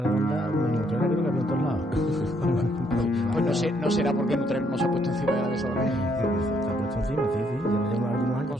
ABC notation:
X:1
M:6/8
L:1/8
Q:3/8=42
K:Ab
V:1 name="Upright piano" clef=bass
A,, E, F, C E, F, | B,, F, A, D [F,a] [A,d] | C, A, C A A, C |]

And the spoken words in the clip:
la redonda, Menutrera creo que había en todos lados. Pues no, sé, no será porque Nutrera no se ha puesto encima de la mesa también. Se, se ha puesto encima, sí, sí, lleva ya unos- algunos años. con